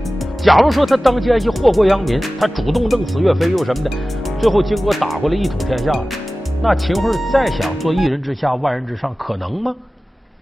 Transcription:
Already playing: D#1 D#3 F#3 A#3 C#4 D#4 F4 G#4 A#4
0.05 high conga, low conga, shaker
0.20 F#3 C#4 D#4 F4 C5, kick, closed hi-hat, shaker
0.38 D#2, closed hi-hat, shaker
0.55 F4, kick, high conga
0.72 clap, high conga, shaker
0.88 closed hi-hat, claves, shaker
1.06 F#1, closed hi-hat, shaker
1.22 D#3 G#3 D#4 F#4
1.40 shaker
1.54 F#1 G#3 C#4 D#4 F#4, kick, closed hi-hat, shaker
1.58 A#4
1.74 closed hi-hat, shaker
1.90 claves
2.07 F#1, closed hi-hat, shaker
2.23 D#4, clap, closed hi-hat, shaker
2.41 closed hi-hat, shaker
2.57 F#1
2.75 kick, high conga, low conga, shaker
2.91 C#4, closed hi-hat, claves, shaker
3.08 F#2, closed hi-hat, shaker
3.24 F#4, high conga
3.42 clap, high conga, shaker
3.58 closed hi-hat, shaker
3.75 F#1, closed hi-hat, shaker
3.91 G#3 C#4 D#4 F#4 A#4, claves
4.10 shaker
4.23 F#1 G#3 C#4 D#4 F#4, closed hi-hat, shaker
4.28 G#4
4.43 closed hi-hat, shaker
4.77 F#1, closed hi-hat, shaker
4.93 D#4, clap, closed hi-hat, claves, shaker
5.11 closed hi-hat, shaker
5.26 F#1
5.44 closed hi-hat, high conga, low conga, shaker
5.59 G#3 C#4 D#4 F#4 C#5, kick, closed hi-hat, shaker
5.78 D#1, closed hi-hat, shaker
5.93 F#4, kick, high conga, claves
6.12 clap, closed hi-hat, high conga, shaker
6.28 closed hi-hat, shaker
6.45 C#2, closed hi-hat, shaker
6.62 D#4
6.79 closed hi-hat, shaker
6.93 D#1 C#3 D#3 F#3 A#3 C#4 D#4 F4 A#5, kick, closed hi-hat, shaker
6.98 A#4
7.13 closed hi-hat, shaker
7.29 high conga
7.47 D#1, closed hi-hat, shaker
7.63 D#4, clap, closed hi-hat, claves, shaker
7.80 closed hi-hat, high conga, shaker
7.97 D#1 G#5

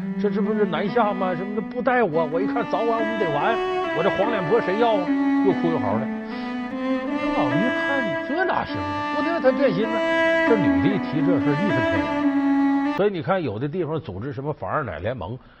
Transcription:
0.02 G3
0.44 A3
0.89 B3
2.13 B3
2.35 C#4
2.57 D4
2.99 E4
3.42 F#4
3.84 E4
4.24 D4
5.07 C#4
5.50 B3
5.91 A3
6.31 B3
6.71 C4
7.10 D4
7.51 E4
8.69 D4
9.46 C4
9.85 E4
10.47 D4
10.65 C#4
10.92 B3
11.19 C#4
11.44 D4
11.70 E4
11.96 D4
12.22 C#4
12.85 D4

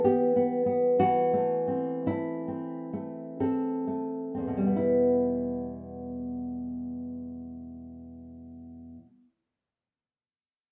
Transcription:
Already playing: E3
0.04 B3 G4
0.36 B3
0.66 B3
0.99 E3 F#4
1.33 A3
1.68 C4
2.06 A3 E4
2.48 C4
2.93 A3
3.40 C4 A4
3.87 A3
4.35 E2 C4
4.47 B2
4.57 G3
4.67 B3
4.76 E4

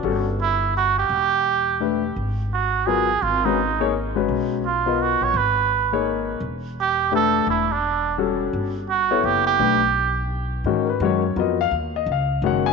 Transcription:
Already playing: C#3 B4 D5
0.03 G1 G3 C#4 F#4 A4
0.42 E4
0.77 F#4
0.99 G4
1.09 E1
1.80 A3 D4 G4 B4
2.16 G#1
2.53 F#4
2.87 F#3 B3 F4 G#4 A#4
3.22 G#1 F4
3.45 G#3 C#4 D#4 F#4 B4
3.80 A#3 D#4 G#4 C#5
4.15 G#3 C#4 F#4 B4
4.28 B1
4.66 F4
4.86 B3 F4 A#4 D#5
5.02 F#4
5.21 A#1 C#5
5.34 G#1 B4
5.92 A#3 D#4 G#4 C#5
6.40 E1
6.81 G4
7.11 A3 D4 G4 B4
7.16 A4
7.47 E1 E4
7.72 D4
8.18 G3 C#4 F#4 A4
8.53 G1
8.90 F#4
9.11 B3 E4 A4 C#5
9.24 F#1 G4
9.47 G4
9.59 B1 A3 D4 G4 B4
10.64 G#2 D#3 G#3 C#4 F#4
10.85 A#4
10.89 B4
11.00 F#2 D#3 G#3 C#4 F#4
11.05 C#5
11.36 F2 F#3 B3 F4 A#4 D#5
11.61 F5
11.71 D#2
11.96 D#5
12.06 C#2
12.12 F5
12.42 F#1 D#3 G#3 C#4 F#4
12.46 F#5
12.66 G#5

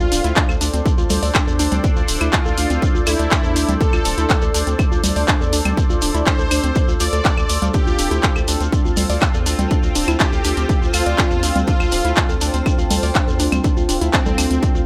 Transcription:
Already playing: D4 F4 A4 C5 D5 G5
0.04 E6
0.12 D1 D4, open hi-hat, shekere
0.24 D2 E4, closed hi-hat, shekere
0.36 D4, kick, clap, closed hi-hat, shekere
0.49 D2 A4, claves, shekere
0.54 A4
0.61 D2 D4, open hi-hat, shekere
0.74 D2 C4, closed hi-hat, shekere
0.85 D4, kick, closed hi-hat, shekere
0.98 D2 F4, shekere
1.10 D2 A4, open hi-hat, low conga, shekere
1.23 D2 D5, open hi-hat, shekere
1.34 D4, kick, clap, closed hi-hat, claves, shekere
1.47 E2 A4, shekere
1.59 D2 D4, open hi-hat, shekere
1.71 D2 C4, closed hi-hat, low conga, shekere
1.84 D4, kick, closed hi-hat, shekere
1.96 D2 F4, shekere
2.08 D1 D4, open hi-hat, shekere
2.21 D2 E4, closed hi-hat, claves, shekere
2.33 D4 F4, kick, clap, closed hi-hat, shekere
2.45 D2 A4, shekere
2.58 D2 D4, open hi-hat, shekere
2.70 D2 C4, closed hi-hat, shekere
2.82 D4, kick, closed hi-hat, shekere
2.95 D2 F4, shekere
3.07 D2 E4 A4, open hi-hat, claves, shekere
3.19 D2 D5, closed hi-hat, shekere
3.31 D4, kick, clap, closed hi-hat, shekere
3.44 E2 A4, shekere
3.56 D2 D4, open hi-hat, shekere
3.69 D2 C4, closed hi-hat, low conga, shekere
3.81 D4 A4, kick, closed hi-hat, shekere
3.93 D2 F4, claves, shekere
4.05 D1 D4, open hi-hat, shekere
4.18 D2 E4, closed hi-hat, shekere
4.30 D4, kick, clap, closed hi-hat, shekere
4.41 D2 A4, shekere
4.54 D2 D4, open hi-hat, shekere
4.67 D2 C4, closed hi-hat, shekere
4.79 D4, kick, closed hi-hat, claves, shekere
4.92 D2 F4, shekere
5.04 D2 A4, open hi-hat, low conga, shekere
5.16 D2 D5, open hi-hat, shekere
5.28 D4, kick, clap, closed hi-hat, shekere
5.41 E2 A4, shekere
5.53 D2 D4, open hi-hat, shekere
5.65 D2 C4, closed hi-hat, low conga, claves, shekere
5.77 D4, kick, closed hi-hat, shekere
5.90 D2 F4, shekere
6.02 D1 D4, open hi-hat, shekere
6.14 D2 E4, closed hi-hat, shekere
6.26 D4 C5, kick, clap, closed hi-hat, shekere
6.39 D2 A4, shekere
6.51 D2 D4, open hi-hat, claves, shekere
6.63 D2 C4, closed hi-hat, shekere
6.75 D4, kick, closed hi-hat, shekere
6.88 D2 F4, shekere
7.00 D2 F4 D5, open hi-hat, shekere
7.13 D2 A4, closed hi-hat, shekere
7.25 D4, kick, clap, closed hi-hat, shekere
7.37 D2 A4, claves, shekere
7.49 D2 D5, open hi-hat, shekere
7.62 D2 F5, closed hi-hat, low conga, shekere
7.74 C4 D4 F4 G4, kick, closed hi-hat, shekere
7.87 D2 F4, shekere
7.99 D1 D4, open hi-hat, shekere
8.11 D2 E4, closed hi-hat, shekere
8.23 D4 C5, kick, clap, closed hi-hat, shekere
8.36 D2 A4, claves, shekere
8.48 D2 D4, open hi-hat, shekere
8.60 D2 C4, closed hi-hat, shekere
8.72 D4, kick, closed hi-hat, shekere
8.85 D2 F4 G5, shekere
8.97 D2 A4, open hi-hat, low conga, shekere
9.10 D2 D5, open hi-hat, shekere
9.22 D4, kick, clap, closed hi-hat, claves, shekere
9.34 E2 A4, shekere
9.46 D2 D4, open hi-hat, shekere
9.59 D2 C4, closed hi-hat, low conga, shekere
9.71 D4, kick, closed hi-hat, shekere
9.83 D2 F4, shekere
9.95 D1 D4, open hi-hat, shekere
10.08 D2 E4, closed hi-hat, claves, shekere
10.20 D4 G4, kick, clap, closed hi-hat, shekere
10.32 D2 A4, shekere
10.44 D2 D4, open hi-hat, shekere
10.57 D2 C4, closed hi-hat, shekere
10.69 D4, kick, closed hi-hat, shekere
10.82 D2 F4, shekere
10.93 D2 F4 A4, open hi-hat, claves, shekere
11.06 D2 D5, closed hi-hat, shekere
11.18 D4, kick, clap, closed hi-hat, shekere
11.31 E2 A4, shekere
11.43 D2 D4, open hi-hat, shekere
11.55 D2 C4, closed hi-hat, low conga, shekere
11.67 D4 F4, kick, closed hi-hat, shekere
11.80 D2 F4, claves, shekere
11.91 D1 D4, open hi-hat, shekere
12.05 D2 E4, closed hi-hat, shekere
12.17 D4, kick, clap, closed hi-hat, shekere
12.29 D2 A4, shekere
12.41 D2 D4, open hi-hat, shekere
12.54 D2 C4, closed hi-hat, shekere
12.66 D4, kick, closed hi-hat, claves, shekere
12.78 D2 F4, shekere
12.90 D2 A4, open hi-hat, low conga, shekere
13.03 D2 D5, open hi-hat, shekere
13.15 D4, kick, clap, closed hi-hat, shekere
13.28 E2 A4, shekere
13.39 D2 D4, open hi-hat, shekere
13.52 D2 C4, closed hi-hat, low conga, claves, shekere
13.64 D4, kick, closed hi-hat, shekere
13.77 D2 F4, shekere
13.89 D1 D4, open hi-hat, shekere
14.01 D2 E4, closed hi-hat, shekere
14.13 C4 D4, kick, clap, closed hi-hat, shekere
14.26 D2 A4, low conga, shekere
14.38 D2 D4, open hi-hat, claves, shekere
14.51 D2 C4, closed hi-hat, shekere
14.63 D4, kick, closed hi-hat, shekere
14.75 D2 F4, shekere

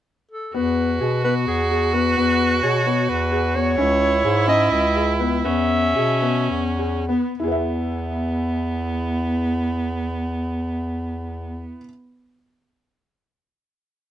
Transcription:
0.31 A4
0.54 E2 B3 F#4 B4
1.01 B2 G#4
1.24 B3 B4
1.47 E2 G#4
1.71 G#4
1.94 B3 B4
2.17 E2 B3
2.63 B2 G#4 C#5
2.86 B3
3.09 E2 B4
3.32 G#4
3.55 B3 C#5
3.78 C#2 C#4 E4
4.24 G#2 G#4
4.48 C#4 D#5
4.71 C#2 D#5
4.95 G#4
5.20 B3
5.44 E2 B3 C#4 E5
5.96 B2 G#4
6.22 B3
6.50 E2
6.79 G#4
7.09 B3
7.40 E2 B3 E4 G#4
7.48 B4
7.52 E5

